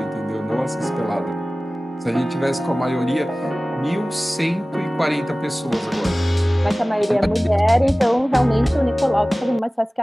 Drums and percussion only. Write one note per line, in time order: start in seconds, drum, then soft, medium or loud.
5.73 snare medium
5.92 snare medium
6.04 closed hi-hat medium
6.04 crash medium
6.37 closed hi-hat medium
6.71 snare loud
6.71 snare medium
6.71 closed hi-hat loud
7.03 closed hi-hat medium
7.36 closed hi-hat loud
7.68 closed hi-hat medium
7.88 closed hi-hat soft
8.01 snare loud
8.01 snare medium
8.01 closed hi-hat medium
8.35 closed hi-hat medium
8.66 closed hi-hat medium
8.98 closed hi-hat medium
9.31 snare loud
9.31 snare medium
9.31 closed hi-hat loud